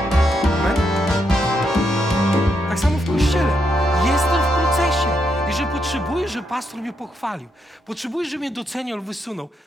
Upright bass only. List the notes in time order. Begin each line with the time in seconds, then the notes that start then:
0.12 D2
0.33 muted upright bass stroke
0.44 E2
0.76 F2
1.08 G2
1.42 A#2
1.63 muted upright bass stroke
1.75 A2
2.10 G2
2.45 F2
2.82 E2
3.20 D2